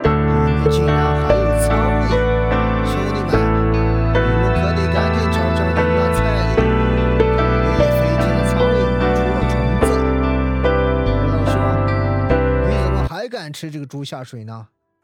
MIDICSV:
0, 0, Header, 1, 6, 480
1, 0, Start_track
1, 0, Tempo, 819672
1, 26, Time_signature, 4, 2, 24, 8
1, 2426, Tempo, 810811
1, 5786, Tempo, 825309
1, 7683, End_track
2, 0, Start_track
2, 0, Title_t, "Analog synth pad"
2, 0, Program_c, 0, 89
2, 30, Note_on_c, 0, 86, 81
2, 31, Note_on_c, 0, 78, 70
2, 32, Note_on_c, 0, 74, 73
2, 34, Note_on_c, 0, 69, 80
2, 1932, Note_off_c, 0, 86, 0
2, 1933, Note_off_c, 0, 74, 0
2, 1933, Note_off_c, 0, 78, 0
2, 1934, Note_off_c, 0, 69, 0
2, 1949, Note_on_c, 0, 71, 72
2, 1950, Note_on_c, 0, 76, 68
2, 1951, Note_on_c, 0, 81, 68
2, 1952, Note_on_c, 0, 88, 82
2, 3847, Note_off_c, 0, 76, 0
2, 3848, Note_off_c, 0, 81, 0
2, 3849, Note_off_c, 0, 88, 0
2, 3864, Note_on_c, 0, 74, 64
2, 3864, Note_on_c, 0, 81, 67
2, 3866, Note_on_c, 0, 86, 84
2, 5766, Note_off_c, 0, 71, 0
2, 5769, Note_off_c, 0, 81, 0
2, 5786, Note_on_c, 0, 76, 74
2, 5787, Note_on_c, 0, 60, 70
2, 7683, Note_off_c, 0, 60, 0
2, 7683, Note_off_c, 0, 74, 0
2, 7683, Note_off_c, 0, 76, 0
2, 7683, Note_off_c, 0, 86, 0
2, 7683, End_track
3, 0, Start_track
3, 0, Title_t, "Grand piano"
3, 0, Program_c, 1, 0
3, 27, Note_on_c, 1, 69, 81
3, 375, Note_off_c, 1, 69, 0
3, 384, Note_on_c, 1, 69, 85
3, 760, Note_off_c, 1, 69, 0
3, 761, Note_on_c, 1, 74, 108
3, 1241, Note_on_c, 1, 71, 90
3, 1248, Note_off_c, 1, 74, 0
3, 1692, Note_off_c, 1, 71, 0
3, 1948, Note_on_c, 1, 69, 75
3, 2428, Note_on_c, 1, 71, 95
3, 2441, Note_off_c, 1, 69, 0
3, 3386, Note_off_c, 1, 71, 0
3, 3395, Note_on_c, 1, 71, 87
3, 3846, Note_off_c, 1, 71, 0
3, 3865, Note_on_c, 1, 69, 89
3, 4226, Note_off_c, 1, 69, 0
3, 4235, Note_on_c, 1, 69, 110
3, 4566, Note_off_c, 1, 69, 0
3, 4592, Note_on_c, 1, 74, 106
3, 5045, Note_off_c, 1, 74, 0
3, 5064, Note_on_c, 1, 71, 90
3, 5523, Note_off_c, 1, 71, 0
3, 5789, Note_on_c, 1, 69, 81
3, 6265, Note_on_c, 1, 71, 87
3, 6281, Note_off_c, 1, 69, 0
3, 7202, Note_off_c, 1, 71, 0
3, 7231, Note_on_c, 1, 71, 78
3, 7683, Note_off_c, 1, 71, 0
3, 7683, End_track
4, 0, Start_track
4, 0, Title_t, "Clean electric guitar"
4, 0, Program_c, 2, 27
4, 29, Note_on_c, 2, 50, 81
4, 277, Note_on_c, 2, 62, 60
4, 516, Note_on_c, 2, 66, 58
4, 752, Note_off_c, 2, 62, 0
4, 759, Note_on_c, 2, 62, 57
4, 996, Note_on_c, 2, 57, 68
4, 1228, Note_off_c, 2, 66, 0
4, 1235, Note_on_c, 2, 66, 67
4, 1471, Note_off_c, 2, 62, 0
4, 1478, Note_on_c, 2, 62, 57
4, 1711, Note_off_c, 2, 57, 0
4, 1714, Note_on_c, 2, 57, 59
4, 1949, Note_on_c, 2, 45, 78
4, 1951, Note_off_c, 2, 50, 0
4, 2000, Note_off_c, 2, 66, 0
4, 2002, Note_off_c, 2, 62, 0
4, 2189, Note_on_c, 2, 59, 59
4, 2206, Note_off_c, 2, 57, 0
4, 2430, Note_on_c, 2, 69, 64
4, 2664, Note_off_c, 2, 59, 0
4, 2667, Note_on_c, 2, 59, 58
4, 2905, Note_on_c, 2, 52, 72
4, 3144, Note_off_c, 2, 69, 0
4, 3146, Note_on_c, 2, 69, 74
4, 3380, Note_off_c, 2, 59, 0
4, 3382, Note_on_c, 2, 59, 59
4, 3622, Note_on_c, 2, 57, 60
4, 3865, Note_off_c, 2, 45, 0
4, 3867, Note_on_c, 2, 47, 84
4, 3913, Note_off_c, 2, 52, 0
4, 4099, Note_off_c, 2, 59, 0
4, 4102, Note_on_c, 2, 62, 61
4, 4341, Note_off_c, 2, 69, 0
4, 4344, Note_on_c, 2, 67, 67
4, 4361, Note_off_c, 2, 57, 0
4, 4585, Note_off_c, 2, 62, 0
4, 4587, Note_on_c, 2, 62, 63
4, 4824, Note_on_c, 2, 55, 78
4, 5060, Note_off_c, 2, 67, 0
4, 5063, Note_on_c, 2, 67, 71
4, 5303, Note_off_c, 2, 62, 0
4, 5305, Note_on_c, 2, 62, 60
4, 5548, Note_on_c, 2, 57, 58
4, 5783, Note_off_c, 2, 47, 0
4, 5786, Note_on_c, 2, 48, 78
4, 5838, Note_off_c, 2, 57, 0
4, 6026, Note_off_c, 2, 62, 0
4, 6029, Note_on_c, 2, 62, 60
4, 6269, Note_off_c, 2, 67, 0
4, 6271, Note_on_c, 2, 67, 62
4, 6509, Note_off_c, 2, 62, 0
4, 6511, Note_on_c, 2, 62, 64
4, 6741, Note_off_c, 2, 55, 0
4, 6744, Note_on_c, 2, 52, 68
4, 6979, Note_off_c, 2, 67, 0
4, 6986, Note_on_c, 2, 67, 65
4, 7226, Note_off_c, 2, 62, 0
4, 7229, Note_on_c, 2, 62, 57
4, 7473, Note_on_c, 2, 55, 60
4, 7683, Note_off_c, 2, 48, 0
4, 7683, Note_off_c, 2, 52, 0
4, 7683, Note_off_c, 2, 55, 0
4, 7683, Note_off_c, 2, 62, 0
4, 7683, Note_off_c, 2, 67, 0
4, 7683, End_track
5, 0, Start_track
5, 0, Title_t, "Grand piano"
5, 0, Program_c, 3, 0
5, 0, Control_c, 3, 64, 127
5, 25, Note_on_c, 3, 57, 71
5, 30, Note_on_c, 3, 45, 66
5, 30, Note_on_c, 3, 62, 64
5, 32, Note_on_c, 3, 66, 65
5, 34, Control_c, 3, 64, 0
5, 37, Note_on_c, 3, 69, 80
5, 150, Control_c, 3, 64, 127
5, 485, Note_off_c, 3, 57, 0
5, 488, Note_off_c, 3, 62, 0
5, 489, Note_off_c, 3, 66, 0
5, 491, Note_off_c, 3, 69, 0
5, 513, Note_on_c, 3, 57, 70
5, 518, Note_on_c, 3, 62, 63
5, 520, Note_on_c, 3, 69, 76
5, 521, Note_on_c, 3, 66, 60
5, 730, Note_off_c, 3, 45, 0
5, 968, Note_off_c, 3, 57, 0
5, 971, Note_off_c, 3, 62, 0
5, 972, Note_off_c, 3, 66, 0
5, 972, Note_off_c, 3, 69, 0
5, 995, Note_on_c, 3, 57, 62
5, 997, Note_on_c, 3, 62, 66
5, 998, Note_on_c, 3, 66, 61
5, 1001, Note_on_c, 3, 69, 80
5, 1447, Note_off_c, 3, 57, 0
5, 1448, Note_off_c, 3, 62, 0
5, 1449, Note_off_c, 3, 66, 0
5, 1450, Note_off_c, 3, 69, 0
5, 1468, Note_on_c, 3, 62, 65
5, 1469, Note_on_c, 3, 57, 69
5, 1471, Note_on_c, 3, 66, 62
5, 1472, Note_on_c, 3, 60, 80
5, 1925, Note_off_c, 3, 57, 0
5, 1925, Note_off_c, 3, 62, 0
5, 1926, Note_off_c, 3, 66, 0
5, 1927, Note_off_c, 3, 60, 0
5, 1953, Note_on_c, 3, 45, 64
5, 1953, Note_on_c, 3, 57, 79
5, 1953, Note_on_c, 3, 59, 68
5, 1954, Note_on_c, 3, 64, 66
5, 1955, Note_on_c, 3, 52, 64
5, 1957, Control_c, 3, 64, 0
5, 1957, Note_on_c, 3, 69, 79
5, 2058, Control_c, 3, 64, 127
5, 2405, Note_off_c, 3, 57, 0
5, 2405, Note_off_c, 3, 59, 0
5, 2406, Note_off_c, 3, 64, 0
5, 2407, Note_off_c, 3, 69, 0
5, 2430, Note_on_c, 3, 57, 70
5, 2432, Note_on_c, 3, 59, 65
5, 2434, Note_on_c, 3, 64, 63
5, 2438, Note_on_c, 3, 66, 78
5, 2646, Note_off_c, 3, 45, 0
5, 2647, Note_off_c, 3, 52, 0
5, 2885, Note_off_c, 3, 57, 0
5, 2886, Note_off_c, 3, 59, 0
5, 2887, Note_off_c, 3, 64, 0
5, 2889, Note_off_c, 3, 66, 0
5, 2913, Note_on_c, 3, 57, 72
5, 2917, Note_on_c, 3, 59, 62
5, 2920, Note_on_c, 3, 64, 68
5, 2921, Note_on_c, 3, 67, 74
5, 3365, Note_off_c, 3, 57, 0
5, 3368, Note_off_c, 3, 59, 0
5, 3369, Note_off_c, 3, 64, 0
5, 3369, Note_off_c, 3, 67, 0
5, 3388, Note_on_c, 3, 57, 79
5, 3391, Note_on_c, 3, 59, 70
5, 3395, Note_on_c, 3, 64, 66
5, 3398, Note_on_c, 3, 69, 84
5, 3843, Note_off_c, 3, 57, 0
5, 3844, Note_off_c, 3, 59, 0
5, 3846, Note_off_c, 3, 64, 0
5, 3848, Note_off_c, 3, 69, 0
5, 3868, Note_on_c, 3, 57, 81
5, 3868, Note_on_c, 3, 59, 68
5, 3869, Note_on_c, 3, 47, 69
5, 3870, Note_on_c, 3, 62, 71
5, 3874, Control_c, 3, 64, 0
5, 3874, Note_on_c, 3, 67, 83
5, 3979, Control_c, 3, 64, 127
5, 4322, Note_off_c, 3, 57, 0
5, 4322, Note_off_c, 3, 59, 0
5, 4323, Note_off_c, 3, 62, 0
5, 4325, Note_off_c, 3, 67, 0
5, 4342, Note_on_c, 3, 57, 68
5, 4345, Note_on_c, 3, 59, 61
5, 4348, Note_on_c, 3, 62, 66
5, 4348, Note_on_c, 3, 64, 85
5, 4562, Note_off_c, 3, 47, 0
5, 4799, Note_off_c, 3, 57, 0
5, 4800, Note_off_c, 3, 59, 0
5, 4802, Note_off_c, 3, 62, 0
5, 4802, Note_off_c, 3, 64, 0
5, 4816, Note_on_c, 3, 57, 67
5, 4820, Note_on_c, 3, 59, 67
5, 4825, Note_on_c, 3, 64, 72
5, 4826, Note_on_c, 3, 62, 64
5, 5278, Note_off_c, 3, 57, 0
5, 5279, Note_off_c, 3, 59, 0
5, 5282, Note_off_c, 3, 62, 0
5, 5282, Note_off_c, 3, 64, 0
5, 5303, Note_on_c, 3, 57, 69
5, 5307, Note_on_c, 3, 59, 70
5, 5308, Note_on_c, 3, 62, 68
5, 5315, Note_on_c, 3, 66, 84
5, 5764, Note_off_c, 3, 57, 0
5, 5766, Note_off_c, 3, 59, 0
5, 5766, Note_off_c, 3, 62, 0
5, 5770, Note_off_c, 3, 66, 0
5, 5782, Note_on_c, 3, 60, 79
5, 5782, Note_on_c, 3, 62, 69
5, 5786, Note_on_c, 3, 48, 64
5, 5787, Note_on_c, 3, 55, 69
5, 5787, Note_on_c, 3, 64, 64
5, 5790, Note_on_c, 3, 67, 83
5, 5797, Control_c, 3, 64, 0
5, 5899, Control_c, 3, 64, 127
5, 6239, Note_off_c, 3, 60, 0
5, 6239, Note_off_c, 3, 62, 0
5, 6242, Note_off_c, 3, 64, 0
5, 6243, Note_off_c, 3, 67, 0
5, 6261, Note_on_c, 3, 60, 71
5, 6266, Note_on_c, 3, 62, 61
5, 6266, Note_on_c, 3, 67, 75
5, 6269, Note_on_c, 3, 64, 66
5, 6481, Note_off_c, 3, 48, 0
5, 6481, Note_off_c, 3, 55, 0
5, 6718, Note_off_c, 3, 60, 0
5, 6720, Note_off_c, 3, 62, 0
5, 6720, Note_off_c, 3, 67, 0
5, 6722, Note_off_c, 3, 64, 0
5, 6745, Note_on_c, 3, 60, 67
5, 6745, Note_on_c, 3, 62, 62
5, 6747, Note_on_c, 3, 64, 65
5, 6752, Note_on_c, 3, 67, 75
5, 7202, Note_off_c, 3, 60, 0
5, 7202, Note_off_c, 3, 62, 0
5, 7203, Note_off_c, 3, 64, 0
5, 7205, Note_off_c, 3, 67, 0
5, 7228, Note_on_c, 3, 60, 78
5, 7232, Note_on_c, 3, 62, 65
5, 7234, Note_on_c, 3, 67, 81
5, 7235, Note_on_c, 3, 64, 67
5, 7683, Note_off_c, 3, 60, 0
5, 7683, Note_off_c, 3, 62, 0
5, 7683, Note_off_c, 3, 64, 0
5, 7683, Note_off_c, 3, 67, 0
5, 7683, End_track
6, 0, Start_track
6, 0, Title_t, "Fingered electric bass"
6, 0, Program_c, 4, 33
6, 31, Note_on_c, 4, 38, 88
6, 731, Note_off_c, 4, 38, 0
6, 758, Note_on_c, 4, 33, 82
6, 1715, Note_off_c, 4, 33, 0
6, 1715, Note_on_c, 4, 31, 86
6, 1936, Note_off_c, 4, 31, 0
6, 1954, Note_on_c, 4, 33, 96
6, 2647, Note_off_c, 4, 33, 0
6, 2672, Note_on_c, 4, 40, 82
6, 3605, Note_off_c, 4, 40, 0
6, 3627, Note_on_c, 4, 33, 94
6, 3850, Note_off_c, 4, 33, 0
6, 3868, Note_on_c, 4, 35, 100
6, 4562, Note_off_c, 4, 35, 0
6, 4581, Note_on_c, 4, 35, 100
6, 5522, Note_off_c, 4, 35, 0
6, 5547, Note_on_c, 4, 35, 83
6, 5772, Note_off_c, 4, 35, 0
6, 5787, Note_on_c, 4, 36, 93
6, 6481, Note_off_c, 4, 36, 0
6, 6507, Note_on_c, 4, 31, 95
6, 7204, Note_off_c, 4, 31, 0
6, 7227, Note_on_c, 4, 36, 90
6, 7683, Note_off_c, 4, 36, 0
6, 7683, End_track
0, 0, End_of_file